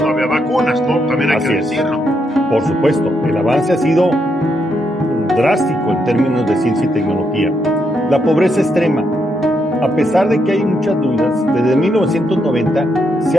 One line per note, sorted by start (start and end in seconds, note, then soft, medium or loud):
0.00 0.89 D#3 medium
0.00 1.18 G#3 medium
0.00 0.30 B3 medium
0.00 1.77 D#4 loud
0.30 0.47 B3 medium
0.59 0.87 B3 loud
0.89 1.06 D#3 medium
1.18 1.46 G#3 medium
1.47 1.75 D#3 medium
1.77 2.05 D#4 loud
2.06 2.23 C#4 medium
2.36 2.64 C#4 loud
2.65 2.82 E3 medium
2.95 3.23 G#3 medium
3.23 3.52 E3 medium
3.53 3.81 F#4 loud
3.82 3.99 C#4 medium
4.12 4.40 C#4 loud
4.41 4.58 E3 medium
4.71 4.99 G#3 medium
5.00 5.28 E3 medium
5.29 5.58 F#4 loud
5.59 5.76 C#4 medium
5.89 6.17 F#3 medium
6.18 6.35 C#4 loud
6.47 6.64 E4 loud
6.78 6.94 D#3 medium
7.06 7.34 G#3 medium
7.35 7.63 D#3 medium
7.65 7.93 D#4 loud
7.94 8.11 B3 medium
8.24 8.41 A3 medium
8.54 8.71 D#3 medium
8.84 9.11 G#3 medium
9.13 9.40 D#3 medium
9.43 9.70 D#4 loud
9.72 9.88 B3 medium
10.01 10.17 A3 medium
10.30 10.47 D#3 medium
10.60 10.88 G#3 medium
10.89 11.17 D#3 medium
11.18 11.46 D#4 loud
11.48 11.64 C#4 medium
11.77 11.94 A3 medium
12.07 12.24 E3 medium
12.36 12.64 G#3 medium
12.66 12.94 E3 medium
12.95 13.23 F#4 loud
13.25 13.37 C#4 medium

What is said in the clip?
no había vacunas, ¿no? También hay que decirlo. Por supuesto, el avance ha sido drástico en términos de ciencia y tecnología. La pobreza extrema. A pesar de que hay muchas dudas, desde 1990 se